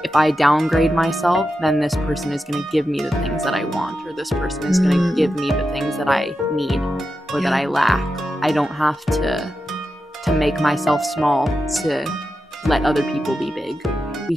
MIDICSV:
0, 0, Header, 1, 5, 480
1, 0, Start_track
1, 0, Key_signature, -6, "minor"
1, 0, Tempo, 596421
1, 1551, Time_signature, 4, 2, 24, 8
1, 11504, End_track
2, 0, Start_track
2, 0, Title_t, "Mandolin"
2, 0, Program_c, 0, 25
2, 107, Note_on_c, 0, 75, 65
2, 235, Note_off_c, 0, 75, 0
2, 479, Note_on_c, 0, 77, 59
2, 709, Note_off_c, 0, 77, 0
2, 831, Note_on_c, 0, 75, 62
2, 957, Note_off_c, 0, 75, 0
2, 1791, Note_on_c, 0, 78, 64
2, 1916, Note_off_c, 0, 78, 0
2, 2033, Note_on_c, 0, 75, 69
2, 2157, Note_off_c, 0, 75, 0
2, 2406, Note_on_c, 0, 77, 65
2, 2632, Note_off_c, 0, 77, 0
2, 2761, Note_on_c, 0, 75, 62
2, 2881, Note_off_c, 0, 75, 0
2, 2996, Note_on_c, 0, 70, 70
2, 3343, Note_off_c, 0, 70, 0
2, 3716, Note_on_c, 0, 78, 65
2, 3838, Note_off_c, 0, 78, 0
2, 3956, Note_on_c, 0, 73, 68
2, 4079, Note_off_c, 0, 73, 0
2, 4328, Note_on_c, 0, 75, 58
2, 4553, Note_off_c, 0, 75, 0
2, 4673, Note_on_c, 0, 73, 61
2, 4797, Note_off_c, 0, 73, 0
2, 5630, Note_on_c, 0, 78, 64
2, 5755, Note_off_c, 0, 78, 0
2, 5865, Note_on_c, 0, 73, 69
2, 5993, Note_off_c, 0, 73, 0
2, 6244, Note_on_c, 0, 75, 64
2, 6471, Note_off_c, 0, 75, 0
2, 6585, Note_on_c, 0, 73, 62
2, 6713, Note_off_c, 0, 73, 0
2, 6829, Note_on_c, 0, 70, 68
2, 7179, Note_off_c, 0, 70, 0
2, 7550, Note_on_c, 0, 78, 64
2, 7675, Note_off_c, 0, 78, 0
2, 7795, Note_on_c, 0, 75, 68
2, 7918, Note_off_c, 0, 75, 0
2, 8165, Note_on_c, 0, 77, 63
2, 8391, Note_off_c, 0, 77, 0
2, 8515, Note_on_c, 0, 75, 62
2, 8637, Note_off_c, 0, 75, 0
2, 9465, Note_on_c, 0, 78, 69
2, 9592, Note_off_c, 0, 78, 0
2, 9706, Note_on_c, 0, 75, 76
2, 9833, Note_off_c, 0, 75, 0
2, 10086, Note_on_c, 0, 77, 64
2, 10311, Note_off_c, 0, 77, 0
2, 10430, Note_on_c, 0, 75, 65
2, 10554, Note_off_c, 0, 75, 0
2, 10665, Note_on_c, 0, 70, 69
2, 11016, Note_off_c, 0, 70, 0
2, 11383, Note_on_c, 0, 78, 70
2, 11504, Note_off_c, 0, 78, 0
2, 11504, End_track
3, 0, Start_track
3, 0, Title_t, "Upright piano"
3, 0, Program_c, 1, 0
3, 0, Note_on_c, 1, 70, 64
3, 598, Note_on_c, 1, 75, 81
3, 621, Note_off_c, 1, 70, 0
3, 1086, Note_on_c, 1, 77, 84
3, 1089, Note_off_c, 1, 75, 0
3, 1326, Note_off_c, 1, 77, 0
3, 1330, Note_on_c, 1, 75, 76
3, 2727, Note_off_c, 1, 75, 0
3, 3476, Note_on_c, 1, 68, 70
3, 4421, Note_on_c, 1, 75, 91
3, 4461, Note_off_c, 1, 68, 0
3, 4873, Note_off_c, 1, 75, 0
3, 4895, Note_on_c, 1, 73, 81
3, 5143, Note_on_c, 1, 70, 73
3, 5150, Note_off_c, 1, 73, 0
3, 6554, Note_off_c, 1, 70, 0
3, 7325, Note_on_c, 1, 70, 68
3, 8273, Note_on_c, 1, 75, 85
3, 8306, Note_off_c, 1, 70, 0
3, 8719, Note_off_c, 1, 75, 0
3, 8748, Note_on_c, 1, 77, 92
3, 8994, Note_on_c, 1, 75, 81
3, 8996, Note_off_c, 1, 77, 0
3, 10399, Note_off_c, 1, 75, 0
3, 11147, Note_on_c, 1, 68, 76
3, 11504, Note_off_c, 1, 68, 0
3, 11504, End_track
4, 0, Start_track
4, 0, Title_t, "Nylon-string guitar"
4, 0, Program_c, 2, 24
4, 108, Note_on_c, 2, 51, 47
4, 130, Note_on_c, 2, 54, 53
4, 306, Note_off_c, 2, 51, 0
4, 318, Note_off_c, 2, 54, 0
4, 343, Note_on_c, 2, 51, 43
4, 363, Note_on_c, 2, 54, 45
4, 544, Note_off_c, 2, 51, 0
4, 554, Note_off_c, 2, 54, 0
4, 586, Note_on_c, 2, 51, 70
4, 593, Note_on_c, 2, 54, 68
4, 593, Note_on_c, 2, 63, 67
4, 599, Note_on_c, 2, 65, 68
4, 603, Note_on_c, 2, 70, 71
4, 1065, Note_off_c, 2, 51, 0
4, 1068, Note_on_c, 2, 51, 50
4, 1072, Note_off_c, 2, 54, 0
4, 1075, Note_off_c, 2, 65, 0
4, 1077, Note_off_c, 2, 70, 0
4, 1087, Note_on_c, 2, 54, 55
4, 1267, Note_off_c, 2, 51, 0
4, 1276, Note_off_c, 2, 54, 0
4, 1549, Note_on_c, 2, 51, 66
4, 1553, Note_off_c, 2, 63, 0
4, 1556, Note_on_c, 2, 54, 66
4, 1556, Note_on_c, 2, 63, 74
4, 1560, Note_on_c, 2, 65, 71
4, 1564, Note_on_c, 2, 70, 71
4, 1779, Note_off_c, 2, 51, 0
4, 1789, Note_on_c, 2, 51, 41
4, 1793, Note_off_c, 2, 54, 0
4, 1793, Note_off_c, 2, 63, 0
4, 1795, Note_off_c, 2, 65, 0
4, 1797, Note_off_c, 2, 70, 0
4, 1812, Note_on_c, 2, 54, 44
4, 1987, Note_off_c, 2, 51, 0
4, 1998, Note_off_c, 2, 54, 0
4, 2034, Note_on_c, 2, 51, 55
4, 2054, Note_on_c, 2, 54, 61
4, 2229, Note_off_c, 2, 51, 0
4, 2239, Note_off_c, 2, 54, 0
4, 2509, Note_on_c, 2, 51, 71
4, 2515, Note_on_c, 2, 54, 84
4, 2516, Note_on_c, 2, 63, 90
4, 2520, Note_on_c, 2, 70, 84
4, 2521, Note_on_c, 2, 65, 87
4, 2976, Note_off_c, 2, 51, 0
4, 2979, Note_on_c, 2, 51, 57
4, 2993, Note_off_c, 2, 54, 0
4, 2995, Note_off_c, 2, 65, 0
4, 2995, Note_off_c, 2, 70, 0
4, 3004, Note_on_c, 2, 54, 63
4, 3181, Note_off_c, 2, 51, 0
4, 3194, Note_off_c, 2, 54, 0
4, 3465, Note_on_c, 2, 49, 70
4, 3469, Note_off_c, 2, 63, 0
4, 3472, Note_on_c, 2, 56, 68
4, 3472, Note_on_c, 2, 61, 74
4, 3478, Note_on_c, 2, 63, 71
4, 3481, Note_on_c, 2, 68, 78
4, 3696, Note_off_c, 2, 49, 0
4, 3706, Note_on_c, 2, 49, 42
4, 3711, Note_off_c, 2, 56, 0
4, 3711, Note_off_c, 2, 61, 0
4, 3714, Note_off_c, 2, 63, 0
4, 3716, Note_off_c, 2, 68, 0
4, 3728, Note_on_c, 2, 56, 48
4, 3905, Note_off_c, 2, 49, 0
4, 3916, Note_off_c, 2, 56, 0
4, 3941, Note_on_c, 2, 49, 54
4, 3963, Note_on_c, 2, 56, 58
4, 4142, Note_off_c, 2, 49, 0
4, 4153, Note_off_c, 2, 56, 0
4, 4183, Note_on_c, 2, 49, 46
4, 4202, Note_on_c, 2, 56, 49
4, 4383, Note_off_c, 2, 49, 0
4, 4393, Note_off_c, 2, 56, 0
4, 4428, Note_on_c, 2, 49, 75
4, 4433, Note_on_c, 2, 56, 66
4, 4436, Note_on_c, 2, 63, 75
4, 4437, Note_on_c, 2, 61, 71
4, 4440, Note_on_c, 2, 68, 76
4, 4897, Note_off_c, 2, 49, 0
4, 4906, Note_on_c, 2, 49, 50
4, 4911, Note_off_c, 2, 56, 0
4, 4913, Note_off_c, 2, 63, 0
4, 4915, Note_off_c, 2, 68, 0
4, 4927, Note_on_c, 2, 56, 56
4, 5105, Note_off_c, 2, 49, 0
4, 5115, Note_off_c, 2, 56, 0
4, 5139, Note_on_c, 2, 49, 37
4, 5163, Note_on_c, 2, 54, 47
4, 5341, Note_off_c, 2, 49, 0
4, 5353, Note_off_c, 2, 54, 0
4, 5382, Note_on_c, 2, 49, 64
4, 5387, Note_off_c, 2, 61, 0
4, 5389, Note_on_c, 2, 54, 63
4, 5391, Note_on_c, 2, 61, 70
4, 5392, Note_on_c, 2, 66, 71
4, 5397, Note_on_c, 2, 70, 73
4, 5611, Note_off_c, 2, 49, 0
4, 5620, Note_on_c, 2, 49, 42
4, 5629, Note_off_c, 2, 54, 0
4, 5630, Note_off_c, 2, 61, 0
4, 5631, Note_off_c, 2, 66, 0
4, 5633, Note_off_c, 2, 70, 0
4, 5637, Note_on_c, 2, 54, 47
4, 5822, Note_off_c, 2, 49, 0
4, 5830, Note_off_c, 2, 54, 0
4, 5865, Note_on_c, 2, 49, 56
4, 5884, Note_on_c, 2, 54, 66
4, 6064, Note_off_c, 2, 49, 0
4, 6074, Note_off_c, 2, 54, 0
4, 6101, Note_on_c, 2, 49, 41
4, 6121, Note_on_c, 2, 54, 51
4, 6302, Note_off_c, 2, 49, 0
4, 6312, Note_off_c, 2, 54, 0
4, 6347, Note_on_c, 2, 49, 75
4, 6348, Note_on_c, 2, 54, 79
4, 6354, Note_on_c, 2, 61, 82
4, 6357, Note_on_c, 2, 66, 81
4, 6360, Note_on_c, 2, 70, 86
4, 6810, Note_off_c, 2, 49, 0
4, 6819, Note_on_c, 2, 49, 61
4, 6832, Note_off_c, 2, 61, 0
4, 6837, Note_off_c, 2, 54, 0
4, 6840, Note_on_c, 2, 54, 66
4, 7021, Note_off_c, 2, 49, 0
4, 7031, Note_off_c, 2, 54, 0
4, 7300, Note_on_c, 2, 51, 62
4, 7306, Note_off_c, 2, 66, 0
4, 7306, Note_on_c, 2, 54, 64
4, 7307, Note_on_c, 2, 63, 67
4, 7309, Note_off_c, 2, 70, 0
4, 7309, Note_on_c, 2, 65, 72
4, 7312, Note_on_c, 2, 70, 71
4, 7523, Note_off_c, 2, 51, 0
4, 7533, Note_on_c, 2, 51, 41
4, 7548, Note_off_c, 2, 54, 0
4, 7548, Note_off_c, 2, 63, 0
4, 7549, Note_off_c, 2, 65, 0
4, 7551, Note_off_c, 2, 70, 0
4, 7557, Note_on_c, 2, 54, 47
4, 7738, Note_off_c, 2, 51, 0
4, 7750, Note_off_c, 2, 54, 0
4, 7774, Note_on_c, 2, 51, 47
4, 7795, Note_on_c, 2, 54, 55
4, 7978, Note_off_c, 2, 51, 0
4, 7989, Note_off_c, 2, 54, 0
4, 8260, Note_on_c, 2, 51, 68
4, 8263, Note_on_c, 2, 54, 70
4, 8269, Note_on_c, 2, 63, 65
4, 8275, Note_on_c, 2, 65, 79
4, 8276, Note_on_c, 2, 70, 73
4, 8740, Note_off_c, 2, 51, 0
4, 8743, Note_on_c, 2, 51, 48
4, 8746, Note_off_c, 2, 54, 0
4, 8752, Note_off_c, 2, 65, 0
4, 8752, Note_off_c, 2, 70, 0
4, 8767, Note_on_c, 2, 54, 58
4, 8943, Note_off_c, 2, 51, 0
4, 8954, Note_off_c, 2, 54, 0
4, 9221, Note_on_c, 2, 51, 67
4, 9223, Note_off_c, 2, 63, 0
4, 9224, Note_on_c, 2, 54, 64
4, 9226, Note_on_c, 2, 63, 74
4, 9233, Note_on_c, 2, 65, 68
4, 9236, Note_on_c, 2, 70, 71
4, 9454, Note_off_c, 2, 51, 0
4, 9464, Note_on_c, 2, 51, 39
4, 9466, Note_off_c, 2, 54, 0
4, 9467, Note_off_c, 2, 63, 0
4, 9471, Note_off_c, 2, 65, 0
4, 9472, Note_off_c, 2, 70, 0
4, 9485, Note_on_c, 2, 54, 49
4, 9663, Note_off_c, 2, 51, 0
4, 9674, Note_off_c, 2, 54, 0
4, 9701, Note_on_c, 2, 51, 59
4, 9722, Note_on_c, 2, 54, 67
4, 9902, Note_off_c, 2, 51, 0
4, 9912, Note_off_c, 2, 54, 0
4, 10174, Note_on_c, 2, 51, 80
4, 10180, Note_on_c, 2, 54, 80
4, 10185, Note_on_c, 2, 63, 86
4, 10186, Note_on_c, 2, 70, 87
4, 10187, Note_on_c, 2, 65, 84
4, 10651, Note_off_c, 2, 51, 0
4, 10654, Note_on_c, 2, 51, 57
4, 10664, Note_off_c, 2, 54, 0
4, 10667, Note_off_c, 2, 65, 0
4, 10667, Note_off_c, 2, 70, 0
4, 10672, Note_on_c, 2, 54, 74
4, 10858, Note_off_c, 2, 51, 0
4, 10867, Note_off_c, 2, 54, 0
4, 11139, Note_on_c, 2, 49, 72
4, 11144, Note_off_c, 2, 63, 0
4, 11145, Note_on_c, 2, 56, 72
4, 11148, Note_on_c, 2, 61, 74
4, 11152, Note_on_c, 2, 63, 71
4, 11154, Note_on_c, 2, 68, 74
4, 11367, Note_off_c, 2, 49, 0
4, 11376, Note_on_c, 2, 49, 43
4, 11386, Note_off_c, 2, 56, 0
4, 11388, Note_off_c, 2, 61, 0
4, 11390, Note_off_c, 2, 63, 0
4, 11391, Note_off_c, 2, 68, 0
4, 11403, Note_on_c, 2, 56, 51
4, 11504, Note_off_c, 2, 49, 0
4, 11504, Note_off_c, 2, 56, 0
4, 11504, End_track
5, 0, Start_track
5, 0, Title_t, "Drums"
5, 587, Note_on_c, 9, 36, 90
5, 668, Note_off_c, 9, 36, 0
5, 1550, Note_on_c, 9, 36, 90
5, 1631, Note_off_c, 9, 36, 0
5, 2509, Note_on_c, 9, 36, 96
5, 2590, Note_off_c, 9, 36, 0
5, 3472, Note_on_c, 9, 36, 94
5, 3552, Note_off_c, 9, 36, 0
5, 4431, Note_on_c, 9, 36, 96
5, 4511, Note_off_c, 9, 36, 0
5, 5391, Note_on_c, 9, 36, 97
5, 5471, Note_off_c, 9, 36, 0
5, 6348, Note_on_c, 9, 36, 93
5, 6428, Note_off_c, 9, 36, 0
5, 7307, Note_on_c, 9, 36, 100
5, 7387, Note_off_c, 9, 36, 0
5, 8264, Note_on_c, 9, 36, 95
5, 8345, Note_off_c, 9, 36, 0
5, 9226, Note_on_c, 9, 36, 96
5, 9306, Note_off_c, 9, 36, 0
5, 10185, Note_on_c, 9, 36, 92
5, 10265, Note_off_c, 9, 36, 0
5, 11145, Note_on_c, 9, 36, 96
5, 11225, Note_off_c, 9, 36, 0
5, 11504, End_track
0, 0, End_of_file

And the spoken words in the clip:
if i downgrade myself then this person is going to give me the things that i want or this person is going to Mm. give me the things that i need or that i lack i don't have to to make myself small to let other people be big we